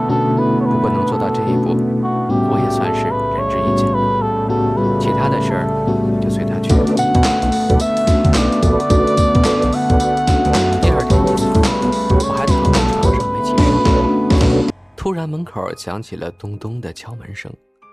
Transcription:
Already playing: fm electric piano B2 A3 C#4 D4 E4 F#4, analog synth pad D3 A3 B3, muted trumpet A4
0.09 fm electric piano B2 A3 C#4 D4 F#4, muted trumpet A4
0.36 fm electric piano B2 A3 C#4 D4 E4, muted trumpet B4
0.61 muted trumpet C#5
0.66 muted trumpet B4
1.12 muted trumpet A4
1.46 fm electric piano B2 A3 C#4 D4 F#4
2.03 muted trumpet F#4
2.29 fm electric piano A2 G3 B3 C#4 F#4, analog synth pad C#3 G3 A3, muted trumpet G4
2.57 fm electric piano A2 G3 B3 C#4 F#4
2.84 muted trumpet A4
3.11 muted trumpet B4
3.39 muted trumpet C#5
3.66 fm electric piano A2 G3 B3 C#4 F#4
3.94 muted trumpet B4
4.22 muted trumpet A4
4.49 fm electric piano A2 G3 B3 C#4 F#4, muted trumpet A4
4.77 fm electric piano A2 G3 B3 C#4 F4, muted trumpet B4
4.84 fm electric piano F#4
5.05 muted trumpet B4
5.50 muted trumpet A4
5.87 fm electric piano A2 G3 B3 C#4 F#4
6.69 analog synth bass B1, analog synth pad D3 B3, fm electric piano A3 C#4 D4 F#4, tonewheel organ F#4 A4 B4 D5, kick, closed hi-hat, tambourine
6.87 closed hi-hat
6.97 analog synth bass B2, fm electric piano A3 C#4 D4 F#4, muted trumpet F#5, closed hi-hat, tambourine
7.15 analog synth bass B2, kick, closed hi-hat
7.24 analog synth bass B1, snare, clap, closed hi-hat, tambourine
7.42 analog synth bass B1, closed hi-hat
7.52 open hi-hat
7.70 analog synth bass B1, tonewheel organ F#4 A4 B4 D5, kick, closed hi-hat
7.80 muted trumpet E5, closed hi-hat, tambourine
7.97 closed hi-hat
8.07 analog synth bass D2, fm electric piano A3 C#4 D4 F#4, kick, snare, closed hi-hat, tambourine
8.25 analog synth bass D2, kick, closed hi-hat
8.34 analog synth bass B1, muted trumpet D5, snare, clap, closed hi-hat, tambourine
8.52 closed hi-hat
8.62 analog synth bass A#1, tonewheel organ F#4 A4 B4 D5, muted trumpet D5, kick, closed hi-hat, tambourine
8.80 closed hi-hat
8.89 analog synth bass B1, fm electric piano A3 C#4 D4 F#4, tonewheel organ F#4 A4 B4 D5, kick, closed hi-hat, tambourine
9.07 closed hi-hat
9.17 analog synth bass B2, fm electric piano A3 B3 D4 F#4, kick, closed hi-hat, tambourine
9.35 analog synth bass B2, kick, closed hi-hat
9.44 analog synth bass B1, tonewheel organ F#4 A4 B4 D5, snare, clap, closed hi-hat, tambourine
9.62 analog synth bass B1, closed hi-hat
9.73 muted trumpet F#5, open hi-hat
9.89 analog synth bass B1, tonewheel organ F#4 A4 B4 D5, kick, closed hi-hat
10.00 tonewheel organ F#4 A4 B4 D5, closed hi-hat, tambourine
10.17 closed hi-hat
10.27 analog synth bass D2, fm electric piano A3 C#4 D4 F#4, kick, snare, closed hi-hat, tambourine
10.45 analog synth bass D2, tonewheel organ F#4 A4 B4 D5, closed hi-hat
10.54 analog synth bass F#2, snare, clap, closed hi-hat, tambourine
10.73 closed hi-hat
10.83 analog synth bass B1, tonewheel organ F#4 A4 B4 D5, muted trumpet F#4, kick, closed hi-hat, tambourine
11.00 closed hi-hat
11.10 analog synth bass A1, analog synth pad C#3 G3, fm electric piano G3 B3 C#4 F#4, tonewheel organ F#4 G4 B4 C#5, muted trumpet A4, kick, closed hi-hat, tambourine
11.27 closed hi-hat
11.37 analog synth bass A2, fm electric piano G3 B3 C#4 F#4, muted trumpet A4, closed hi-hat, tambourine
11.55 analog synth bass A2, kick, closed hi-hat
11.64 analog synth bass B1, muted trumpet B4, snare, clap, closed hi-hat, tambourine
11.82 analog synth bass B1, closed hi-hat
11.93 open hi-hat
12.10 analog synth bass B1, tonewheel organ F#4 G4 B4 C#5, kick, closed hi-hat
12.20 muted trumpet C#5, closed hi-hat, tambourine
12.37 closed hi-hat
12.48 analog synth bass C#2, fm electric piano G3 B3 C#4 F#4, muted trumpet B4, kick, snare, closed hi-hat, tambourine
12.65 analog synth bass C#2, kick, closed hi-hat
12.74 analog synth bass B1, snare, clap, closed hi-hat, tambourine
12.78 muted trumpet A4
12.93 closed hi-hat
13.03 analog synth bass A#1, tonewheel organ F#4 G4 B4 C#5, muted trumpet B4, kick, closed hi-hat, tambourine
13.20 closed hi-hat
13.31 analog synth pad D3 A3 B3
13.57 analog synth bass B1, fm electric piano A3 C#4 D4 F#4, tonewheel organ D4 A4 B4 C#5, kick, snare, crash
13.85 analog synth bass B1, fm electric piano A3 C#4 D4 F#4, tonewheel organ D4 A4 B4 C#5, kick, snare
14.30 analog synth bass B1, fm electric piano A3 C#4 D4, tonewheel organ D4 A4 B4 C#5, kick, snare
14.38 analog synth bass B1, fm electric piano A3 C#4 D4 F#4, tonewheel organ D4 A4 B4 C#5, kick, snare, crash
14.48 fm electric piano F#4

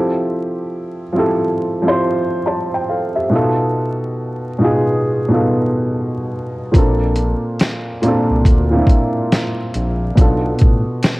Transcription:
Already playing: upright piano F3 C4 E4 G4 A4
1.13 upright piano F3 C4 E4
1.17 upright piano G4 A4
1.82 upright piano F3 C4 E4
1.86 upright piano G4 C5
2.46 upright piano C5 A5
2.74 upright piano G5
2.89 upright piano A4 F5
3.15 upright piano G4 E5
3.29 upright piano B2 B3 D#4
3.34 upright piano F4 A4
4.58 upright piano B2 B3 D#4
4.63 upright piano F4 G#4
5.28 upright piano B2 B3 D#4
5.33 upright piano F4 A4
6.72 analog synth bass A#1, upright piano A#2 A#3 C4, kick, closed hi-hat
6.76 upright piano D4 A4
7.16 closed hi-hat
7.59 snare, closed hi-hat
8.02 upright piano A#2 A#3 C4, closed hi-hat
8.06 upright piano D4 A4
8.30 analog synth bass C2
8.45 analog synth bass D2, kick, closed hi-hat
8.71 upright piano A#2 A#3 C4
8.76 upright piano D4 E4
8.87 kick, closed hi-hat
9.32 snare, closed hi-hat
9.74 analog synth bass A#1, closed hi-hat
10.15 analog synth bass B1, upright piano B2 B3 D4, kick, closed hi-hat
10.20 upright piano F4 A4
10.59 analog synth bass A1, kick, closed hi-hat
11.03 snare, closed hi-hat

